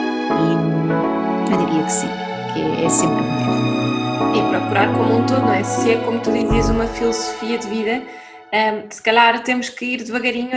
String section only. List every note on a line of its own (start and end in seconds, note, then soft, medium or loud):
0.00 1.20 F#4 medium
0.00 1.20 B4 medium
0.00 1.20 G#5 medium
0.41 2.36 E4 medium
0.78 5.18 A4 medium
0.86 3.25 F#5 medium
2.36 4.56 B2 medium
2.58 6.51 C#4 medium
2.69 5.35 D#6 medium
4.56 6.51 A2 medium
4.94 6.51 F#5 medium
5.09 6.51 B4 medium
6.51 8.42 E4 medium
6.59 8.42 A4 medium
6.67 8.42 F#5 medium